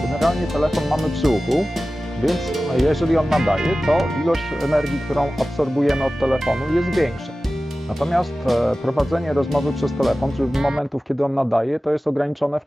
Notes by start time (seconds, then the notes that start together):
Already playing: C2 F2 F3 A3 C4 A4 F5
0.21 G1 F3 A4 D5, snare, ride
0.49 C4 C5
0.73 A1 C3 A4 D5, snare, ride
0.99 C4, ride
1.24 A#1 A#2 F3 A#3 D4 A#4 F5, kick, ride
1.51 D4 F5
1.76 F3 F4 D5, snare, ride
2.03 D4
2.28 F2 F4 C5, snare, ride
2.47 A4
2.54 D4 A#4, ride
2.79 F1 A#2, kick, ride
3.06 D4
3.31 F3 F4 G#4, snare
3.57 D4 F4 G#4
3.65 high tom
3.82 F2 F4 A#4, mid tom
4.00 mid tom
4.10 D4
4.35 A#1 A#2 D4 A#4, kick, ride
4.60 ride
4.86 F3 A#3, ride
5.13 F4
5.38 F3, snare, ride
5.65 D4
5.89 F1 A#2 D4 D5, kick, ride
6.41 F3 A#3 C5, ride
6.68 F4
6.93 F3, snare, ride
7.19 D4
7.44 D#2 D#3 G3 A#3 D#4 G4 A#4, kick, ride
7.71 ride
7.96 A#3 D#4, ride
8.23 G4
8.48 A#3, snare, ride
8.74 G4
8.99 F2 F3 A3 C4 A4, kick, ride
9.51 D2 F3 A3, ride
9.78 A4
10.03 C2 G2, snare, ride
10.30 A2
10.54 A#1 A#2 A#3 D4, kick, closed hi-hat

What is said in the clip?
Generalnie telefon mamy przy uchu, więc jeżeli on nadaje, to ilość energii, którą absorbujemy od telefonu jest większa. Natomiast e, prowadzenie rozmowy przez telefon, czy momentów, kiedy on nadaje, to jest ograniczone w